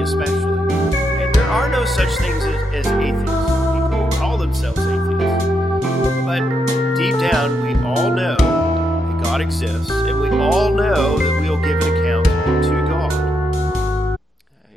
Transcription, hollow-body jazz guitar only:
0.69 0.89 E3 medium
0.69 0.89 A3 medium
0.69 0.89 D4 medium
0.69 0.89 G4 medium
2.84 3.22 G3 medium
2.84 3.23 A#3 medium
2.84 3.23 F4 medium
2.84 3.23 A4 medium
3.92 4.10 A#3 medium
3.92 4.10 E4 medium
3.92 4.11 A4 medium
5.19 5.38 F3 medium
5.19 5.38 A3 medium
5.19 5.39 E4 medium
5.19 5.39 G4 medium
5.83 6.02 F3 medium
5.83 6.03 A3 medium
5.83 6.03 E4 medium
5.83 6.03 G4 medium
8.39 8.59 E3 medium
8.39 8.59 B3 medium
8.39 8.59 D4 medium
8.39 8.59 G#4 medium
10.31 10.51 A3 medium
10.31 10.51 C4 medium
10.31 10.51 G4 medium
10.31 10.51 B4 medium
10.97 11.16 A3 medium
10.97 11.16 C4 medium
10.97 11.16 G4 medium
10.97 11.16 B4 medium
12.46 12.84 D3 medium
12.46 12.85 C4 medium
12.46 12.85 F#4 medium
12.46 12.85 B4 medium

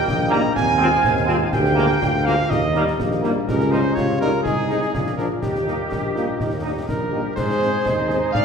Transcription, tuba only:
0.08 0.48 A#1 loud
0.57 0.97 D#2 loud
1.05 1.45 D#2 loud
1.54 1.94 D2 loud
2.02 2.42 D2 loud
2.50 2.91 D#2 loud
2.99 3.39 A#1 medium
3.48 3.88 C#2 loud
3.96 4.37 C#2 medium
4.45 4.86 C2 medium
4.94 5.30 A#1 medium
5.42 5.83 D#2 medium
5.91 6.31 A#1 medium
6.39 6.80 D#2 medium
6.89 7.29 A#1 medium
7.36 7.77 G#2 medium
7.85 8.26 D#2 medium
8.34 8.45 G#2 medium

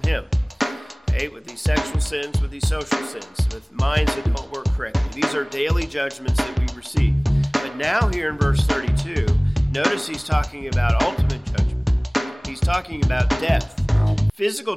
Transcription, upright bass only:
6.97 7.18 C#2 medium
7.26 7.38 C#2 loud
7.84 muted upright bass stroke soft
8.01 8.09 B1 medium
8.30 muted upright bass stroke soft
8.41 8.54 C#2 medium
8.70 muted upright bass stroke soft
8.88 8.96 C#2 medium
9.16 9.24 E1 medium
9.28 9.48 F#1 medium
9.57 9.69 F#1 medium
10.14 muted upright bass stroke soft
10.32 10.40 E1 medium
10.61 muted upright bass stroke soft
10.72 10.84 F#1 medium
11.00 muted upright bass stroke soft
11.18 11.26 F#1 medium
11.46 11.55 A#1 medium
11.58 11.79 B1 medium
11.87 12.00 B1 medium
12.44 muted upright bass stroke soft
12.62 12.70 A#1 medium
12.91 muted upright bass stroke soft
13.02 13.15 B1 loud
13.31 muted upright bass stroke soft
13.49 13.57 B1 medium
13.78 13.86 F#1 medium
13.89 14.10 G#1 loud
14.18 14.30 G#1 loud

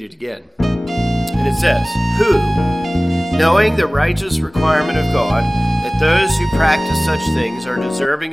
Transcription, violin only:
0.63 0.73 D#5 medium
0.87 1.32 F5 medium
1.36 1.58 G#5 medium
1.59 1.86 G#5 medium
1.84 2.35 A#5 medium
2.33 2.86 G#5 medium
2.84 3.08 F5 medium
3.09 3.35 F5 medium
3.33 3.82 D#5 medium
4.55 4.83 D#5 medium
4.82 5.32 F5 medium
5.30 6.04 G#5 medium
6.07 6.31 G#5 medium
6.30 8.02 A#5 medium

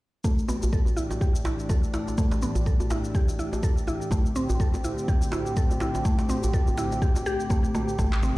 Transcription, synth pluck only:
0.24 0.37 A3 medium
0.48 0.56 B3 medium
0.73 0.80 A4 medium
0.97 1.09 E4 medium
1.21 1.34 G4 medium
1.45 1.58 E4 medium
1.70 1.77 A4 medium
1.94 2.06 E4 medium
2.18 2.30 A3 medium
2.42 2.50 B3 medium
2.67 2.74 A4 medium
2.91 3.03 E4 medium
3.15 3.27 G4 medium
3.39 3.52 E4 medium
3.63 3.71 A4 medium
3.88 4.00 E4 medium
4.12 4.24 A3 medium
4.36 4.43 C4 medium
4.60 4.67 A4 medium
4.84 4.97 E4 medium
5.08 5.21 G4 medium
5.33 5.45 E4 medium
5.57 5.64 A4 medium
5.81 5.94 E4 medium
6.05 6.18 A3 medium
6.30 6.37 C4 medium
6.54 6.61 A4 medium
6.78 6.90 E4 medium
7.02 7.14 G4 medium
7.26 7.39 G4 loud
7.51 7.64 A3 medium
7.75 7.87 A3 medium
7.99 8.11 A3 medium
8.23 8.30 C4 medium

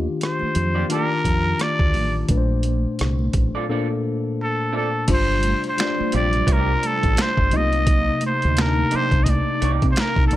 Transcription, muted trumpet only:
0.23 0.87 C5 medium
0.93 1.63 A#4 medium
1.62 2.16 D5 loud
4.42 4.73 A4 medium
4.77 5.08 A4 medium
5.13 5.62 C5 medium
5.69 6.12 C5 medium
6.16 6.54 D5 medium
6.52 6.88 A#4 medium
6.86 7.23 A4 loud
7.22 7.58 C5 medium
7.57 8.24 D#5 loud
8.26 8.63 C5 medium
8.61 8.97 A#4 loud
8.96 9.25 C5 loud
9.24 9.31 D#5 medium
9.30 9.72 D5 medium
9.91 10.01 C5 medium
10.00 10.26 A#4 medium
10.27 10.36 A4 medium

